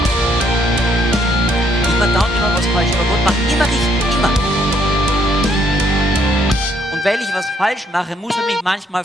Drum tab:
CC |x-----|------|x-----|x-----|
RD |xxxxxx|xxxxxx|-xxxxx|------|
SD |---o--|---o--|---o--|------|
BD |o-----|o-----|o-----|o-----|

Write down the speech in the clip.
was falsch. Ich mache dauernd immer was falsch, aber Gott macht immer richtig, immer. Und weil ich was falsch mache, muss er mich manchmal